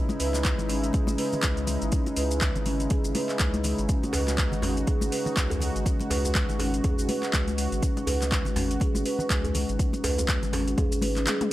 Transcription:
Already playing: analog synth pad C#3 G#3 D#4 E4
0.09 closed hi-hat, muted conga, high conga, shaker
0.20 analog synth bass C#2, marimba B4, open hi-hat, shaker
0.34 clap, high conga, shaker
0.45 marimba G#3, kick, clap, closed hi-hat, shaker
0.58 analog synth bass G#1, closed hi-hat, muted conga, low conga, shaker
0.69 marimba C#4, open hi-hat, high conga, shaker
0.84 closed hi-hat, shaker
0.93 marimba G#4, kick, closed hi-hat, muted conga, shaker
1.07 analog synth bass G#1, marimba C#4, high conga, shaker
1.18 marimba B4, open hi-hat, shaker
1.32 muted conga, low conga, shaker
1.43 analog synth bass C#2, marimba G#3, kick, clap, closed hi-hat, shaker
1.57 closed hi-hat, shaker
1.67 open hi-hat, muted conga, low conga, shaker
1.82 analog synth bass G#1, closed hi-hat, shaker
1.92 marimba C#4, kick, closed hi-hat, shaker
2.06 closed hi-hat, muted conga, high conga, shaker
2.16 analog synth bass C#2, marimba B4, open hi-hat, shaker
2.31 shaker
2.41 marimba G#3, kick, clap, closed hi-hat, shaker
2.56 analog synth bass G#1, closed hi-hat, muted conga, low conga, shaker
2.66 marimba C#4, open hi-hat, high conga, low conga, shaker
2.80 closed hi-hat, shaker
2.90 marimba G#4, kick, closed hi-hat, muted conga, shaker
3.05 analog synth bass G#1, marimba C#4, shaker
3.15 marimba B4, open hi-hat, high conga, shaker
3.29 clap, muted conga, shaker
3.39 analog synth bass C#2, marimba G#3, kick, clap, closed hi-hat, shaker
3.54 closed hi-hat, high conga, shaker
3.64 open hi-hat, muted conga, low conga, shaker
3.79 analog synth bass G#1, closed hi-hat, shaker
3.89 marimba C#4, analog synth pad F#4, kick, closed hi-hat, shaker
4.03 closed hi-hat, muted conga, high conga, shaker
4.13 analog synth bass C#2, marimba B4, open hi-hat, djembe slap, shaker
4.28 clap, high conga, shaker
4.38 marimba G#3, kick, clap, closed hi-hat, shaker
4.52 analog synth bass G#1, closed hi-hat, muted conga, low conga, shaker
4.62 marimba C#4, open hi-hat, djembe slap, djembe tone, high conga, shaker
4.77 closed hi-hat, shaker
4.87 marimba G#4, kick, closed hi-hat, muted conga, shaker
5.01 analog synth bass G#1, marimba C#4, high conga, shaker
5.12 marimba B4, open hi-hat, shaker
5.25 muted conga, low conga, shaker
5.36 analog synth bass C#2, marimba G#3, kick, clap, closed hi-hat, shaker
5.50 closed hi-hat, djembe tone, shaker
5.60 open hi-hat, muted conga, low conga, shaker
5.76 analog synth bass G#1, closed hi-hat, shaker
5.85 marimba C#4, kick, closed hi-hat, shaker
6.00 closed hi-hat, muted conga, high conga, shaker
6.10 analog synth bass C#2, marimba B4, open hi-hat, djembe slap, shaker
6.25 djembe tone, shaker
6.35 marimba G#3, kick, clap, closed hi-hat, shaker
6.49 analog synth bass G#1, closed hi-hat, muted conga, low conga, shaker
6.59 marimba C#4, open hi-hat, djembe slap, high conga, shaker
6.74 closed hi-hat, shaker
6.84 marimba G#4, kick, closed hi-hat, muted conga, djembe tone, shaker
6.98 analog synth bass G#1, marimba C#4, shaker
7.09 marimba B4, open hi-hat, high conga, shaker
7.22 clap, muted conga, shaker
7.33 analog synth bass C#2, marimba G#3, kick, clap, closed hi-hat, shaker
7.48 closed hi-hat, high conga, shaker
7.58 open hi-hat, muted conga, shaker
7.72 analog synth bass G#1, closed hi-hat, shaker
7.82 marimba C#4, kick, closed hi-hat, shaker
7.97 closed hi-hat, muted conga, high conga, shaker
8.07 analog synth bass C#2, marimba B4, open hi-hat, djembe slap, shaker
8.22 clap, high conga, shaker
8.32 marimba G#3, kick, clap, closed hi-hat, shaker
8.45 analog synth bass G#1, closed hi-hat, muted conga, low conga, shaker
8.56 marimba C#4, open hi-hat, djembe slap, djembe tone, high conga, shaker
8.71 closed hi-hat, shaker
8.80 marimba G#4, kick, closed hi-hat, muted conga, shaker
8.95 analog synth bass G#1, marimba C#4, high conga, shaker
9.06 marimba B4, open hi-hat, shaker
9.19 muted conga, low conga, shaker
9.30 analog synth bass C#2, marimba G#3, kick, clap, closed hi-hat, shaker
9.44 closed hi-hat, djembe tone, shaker
9.55 open hi-hat, muted conga, low conga, shaker
9.69 analog synth bass G#1, closed hi-hat, shaker
9.79 marimba C#4, kick, closed hi-hat, shaker
9.93 closed hi-hat, muted conga, high conga, shaker
10.04 analog synth bass C#2, marimba B4, open hi-hat, djembe slap, shaker
10.18 closed hi-hat, djembe tone, high conga, shaker
10.28 marimba G#3, kick, clap, closed hi-hat, shaker
10.43 analog synth bass G#1, closed hi-hat, muted conga, low conga, shaker
10.53 marimba C#4, open hi-hat, djembe slap, high conga, low conga, shaker
10.68 closed hi-hat, shaker
10.77 marimba G#4, kick, closed hi-hat, muted conga, djembe tone, shaker
10.92 analog synth bass G#1, marimba C#4, closed hi-hat, shaker
11.02 marimba B4, open hi-hat, high conga, shaker
11.16 marimba C#4, clap, closed hi-hat, muted conga, shaker
11.26 marimba G#4, clap, closed hi-hat, high tom, low conga, shaker
11.41 closed hi-hat, high tom, high conga, shaker

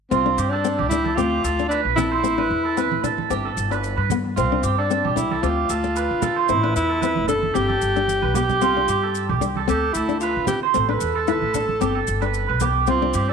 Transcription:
0.11 upright bass C2, alto saxophone C4, nylon-string guitar C4, clean electric guitar F4, maracas
0.26 nylon-string guitar D4
0.38 upright bass G2, clean electric guitar G4, maracas
0.50 alto saxophone D4, clean electric guitar A4
0.65 nylon-string guitar C4, maracas
0.79 upright bass C#2, clean electric guitar G4, high conga
0.89 nylon-string guitar D4, alto saxophone E4, low conga, maracas
1.05 clean electric guitar A4, high conga
1.15 upright bass D2, nylon-string guitar C4, alto saxophone F4, clean electric guitar G4, maracas
1.44 upright bass D2, clean electric guitar A4, maracas
1.59 nylon-string guitar D4, maracas
1.68 alto saxophone D4, clean electric guitar B4, maracas
1.85 upright bass A#1
1.96 nylon-string guitar C4, alto saxophone E4, clean electric guitar A4, high conga, low conga, maracas
2.12 clean electric guitar C5
2.24 upright bass A1, nylon-string guitar C4, maracas
2.38 nylon-string guitar D4, clean electric guitar B4
2.50 upright bass E2
2.65 clean electric guitar A4
2.77 nylon-string guitar C4, clean electric guitar B4, maracas
2.92 upright bass A1, high conga
3.04 nylon-string guitar D4, clean electric guitar A4, low conga, maracas
3.18 high conga
3.30 upright bass G1, nylon-string guitar C4, clean electric guitar G4, maracas
3.45 clean electric guitar A4
3.57 upright bass G1, maracas
3.71 nylon-string guitar D4, clean electric guitar B4, maracas
3.84 maracas
3.97 upright bass G2, clean electric guitar B4
4.10 nylon-string guitar B3, high conga, low conga, maracas
4.36 upright bass C2, nylon-string guitar C4, alto saxophone C4, clean electric guitar F4, maracas
4.52 nylon-string guitar D4
4.63 upright bass G2, clean electric guitar G4, maracas
4.78 alto saxophone D4, clean electric guitar A4
4.91 nylon-string guitar C4, maracas
5.04 upright bass C2, clean electric guitar G4, high conga
5.16 nylon-string guitar D4, alto saxophone E4, low conga, maracas
5.31 clean electric guitar A4, high conga
5.43 upright bass D2, nylon-string guitar C4, alto saxophone F4, clean electric guitar G4, maracas
5.69 upright bass D2, clean electric guitar A4, maracas
5.84 muted nylon-string guitar stroke, maracas
5.96 clean electric guitar B4, maracas
6.11 upright bass D3
6.22 clean electric guitar A4, muted nylon-string guitar stroke, high conga, low conga, maracas
6.36 clean electric guitar C5
6.49 upright bass A1, nylon-string guitar C4, alto saxophone E4, maracas
6.63 nylon-string guitar D4, clean electric guitar B4
6.76 upright bass E2, alto saxophone E4, maracas
6.89 clean electric guitar A4
7.01 nylon-string guitar C4, clean electric guitar B4, high conga, maracas
7.16 upright bass F#1, high conga
7.28 nylon-string guitar D4, clean electric guitar A4, alto saxophone A4, low conga, maracas
7.43 high conga
7.54 upright bass G1, nylon-string guitar C4, clean electric guitar G4, alto saxophone G4, maracas
7.69 clean electric guitar A4, high conga
7.82 upright bass G1, maracas
7.96 nylon-string guitar D4, maracas
8.08 high conga, maracas
8.22 upright bass B1, clean electric guitar B4, high conga
8.35 nylon-string guitar B3, clean electric guitar G4, alto saxophone G4, low conga, maracas
8.49 low conga, maracas
8.61 upright bass C2, nylon-string guitar C4, clean electric guitar F4, maracas
8.77 nylon-string guitar D4
8.88 upright bass G2, clean electric guitar G4, maracas
9.03 clean electric guitar A4
9.15 maracas
9.29 upright bass C2, clean electric guitar G4, high conga
9.41 nylon-string guitar D4, low conga, maracas
9.56 clean electric guitar A4, high conga
9.67 upright bass D2, nylon-string guitar C4, clean electric guitar G4, alto saxophone A4, maracas
9.93 upright bass D2, alto saxophone E4, clean electric guitar A4, maracas
10.09 nylon-string guitar D4, maracas
10.20 alto saxophone F4, clean electric guitar B4, maracas
10.36 upright bass D3
10.47 nylon-string guitar C4, alto saxophone G4, muted clean electric guitar stroke, high conga, low conga, maracas
10.63 clean electric guitar C5
10.74 upright bass A1, nylon-string guitar C4, alto saxophone A4, maracas
10.89 nylon-string guitar D4, clean electric guitar B4
11.01 upright bass E2, maracas
11.16 clean electric guitar A4
11.27 nylon-string guitar E4, clean electric guitar B4, maracas
11.42 upright bass A1, high conga
11.54 nylon-string guitar D4, clean electric guitar A4, low conga, maracas
11.69 high conga
11.81 upright bass G1, nylon-string guitar C4, clean electric guitar G4, maracas
11.95 clean electric guitar A4
12.07 upright bass G1, maracas
12.22 nylon-string guitar D4, clean electric guitar B4, maracas
12.34 maracas
12.49 upright bass B1, clean electric guitar B4
12.60 nylon-string guitar B3, clean electric guitar G4, high conga, low conga, maracas
12.87 upright bass C2, nylon-string guitar C4, alto saxophone C4, clean electric guitar F4, maracas
13.02 nylon-string guitar D4
13.14 upright bass G2, clean electric guitar G4, maracas
13.29 clean electric guitar A4

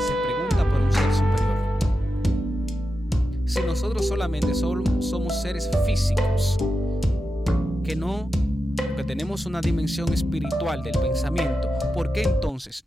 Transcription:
Already playing: fingered electric bass A1, fm electric piano A2 G3 D4 B4, string section D3 G3 A3 B3 E4, flugelhorn B4
0.08 closed hi-hat
0.51 fingered electric bass F#1, flugelhorn G4, kick, closed hi-hat
0.92 fm electric piano A2 G3 D4, clap, closed hi-hat
0.98 flugelhorn A4, fm electric piano B4
1.38 fingered electric bass G1, closed hi-hat
1.81 fingered electric bass G1, kick, closed hi-hat
2.25 fingered electric bass A1, fm electric piano G3 B3 D4, kick, closed hi-hat
2.68 closed hi-hat
3.12 fingered electric bass B1, kick, closed hi-hat
3.56 fm electric piano B4, cross-stick, closed hi-hat
3.99 fm electric piano G4, closed hi-hat
4.42 fm electric piano G3 B3 D4 B4, kick, closed hi-hat
4.85 fingered electric bass A1, fm electric piano G3 B3 D4, kick, closed hi-hat
5.29 fm electric piano E5, closed hi-hat
5.73 fingered electric bass F#1, fm electric piano D5, kick, closed hi-hat
6.17 fm electric piano A4, cross-stick, closed hi-hat
6.59 fingered electric bass G1, fm electric piano G3 B3 D4 G4, closed hi-hat
7.03 fingered electric bass A1, kick, closed hi-hat
7.46 fingered electric bass B1, fm electric piano E3 A3 C#4, kick, closed hi-hat
7.90 closed hi-hat
8.33 fingered electric bass C#2, kick, closed hi-hat
8.78 cross-stick, closed hi-hat
9.20 closed hi-hat
9.63 fm electric piano E3 A3 C#4, kick, closed hi-hat
10.07 fingered electric bass D2, fm electric piano E3 G3 C4, kick, closed hi-hat
10.45 fm electric piano E5
10.51 fm electric piano D5, closed hi-hat
10.94 fingered electric bass B1, fm electric piano C5, kick, closed hi-hat
11.38 fm electric piano E5, cross-stick, closed hi-hat
11.80 fingered electric bass C2, fm electric piano D5, closed hi-hat
12.24 fingered electric bass G1, fm electric piano C5, kick, closed hi-hat

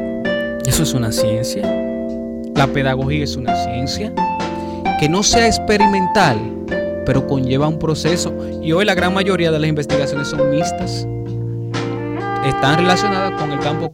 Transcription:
Already playing: upright bass C2, tine electric piano C2 C3 A#3 E4 G4 C5, nylon-string guitar E5
0.25 upright bass C2, nylon-string guitar D5, closed hi-hat
0.71 tine electric piano A#3 E4 G4 D5, snare, closed hi-hat
1.17 nylon-string guitar C5, closed hi-hat
1.63 upright bass C2, tine electric piano A#3 E4 G4 C5, nylon-string guitar E5, closed hi-hat
2.09 closed hi-hat
2.55 upright bass C2, tine electric piano A#3 E4 G4 C5, snare, closed hi-hat
3.01 upright bass E2, kick, closed hi-hat
3.47 tine electric piano F1 F2 A3 C4 F4 C5, upright bass F2, nylon-string guitar F5, kick, closed hi-hat
3.93 upright bass F2, closed hi-hat
4.17 nylon-string guitar A5
4.39 tine electric piano A3 E4 F4 D5, snare, closed hi-hat
4.84 nylon-string guitar G5, closed hi-hat
5.30 upright bass F2, tine electric piano A3 C4 F4 C5, nylon-string guitar F5, closed hi-hat
5.76 nylon-string guitar A5, closed hi-hat
6.21 upright bass F2, tine electric piano A3 E4 F4 G4, snare, closed hi-hat
6.68 upright bass F2, nylon-string guitar D5, kick, closed hi-hat
7.12 tine electric piano F1 F2 A3 D#4 F4 C5, upright bass F2, kick, closed hi-hat
7.59 upright bass F2, closed hi-hat
8.04 tine electric piano A3 D#4 F4 C5, snare, closed hi-hat
8.51 closed hi-hat
8.96 upright bass F2, tine electric piano A3 D#4 F4 C5, nylon-string guitar D#5, closed hi-hat
9.43 closed hi-hat
9.89 upright bass F2, tine electric piano A3 D#4 F4 C5, nylon-string guitar C5, snare, closed hi-hat
10.16 nylon-string guitar A#4
10.35 upright bass F2, nylon-string guitar C5, kick, closed hi-hat
10.61 nylon-string guitar F5
10.81 upright bass A#1, tine electric piano A#1 A#2 G3 D4 F4 A#4, kick, closed hi-hat
11.26 upright bass A#1, closed hi-hat
11.73 tine electric piano G3 D4 F4 A#4, cello C4, snare, closed hi-hat
11.96 cello D4
12.18 cello G4, closed hi-hat
12.65 upright bass A#1, tine electric piano G3 D4 F4 A#4, snare
12.91 snare
13.37 snare
13.58 upright bass A#1, tine electric piano G3 D4 F4 A#4, snare
13.83 upright bass A1

